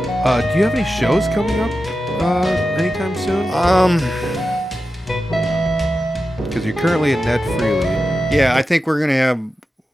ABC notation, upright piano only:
X:1
M:3/4
L:1/8
Q:"Swing" 1/4=167
K:Elyd
V:1 name="Upright piano"
z4 z [C,F,B,EA]- | [C,F,B,EA]2 [C,F,B,EA] z2 [D,G,CFc] | z2 [D,G,CFB] z2 [D,G,CFB] | z2 [E,A,DGc] z2 [D,G,CFB] |
z4 z [D,G,CFB] | z4 z [=A,,D,G,CFB]- | [K:Alyd] [A,,D,G,CFB]2 [C,F,B,EA] z2 [E,A,DGc] | z2 [D,G,CFB] z2 [D,G,CFB] |]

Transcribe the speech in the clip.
Uh, do you have any shows coming up uh, anytime soon? Um, Because you're currently in Ned Freely. yeah, I think we're gonna have.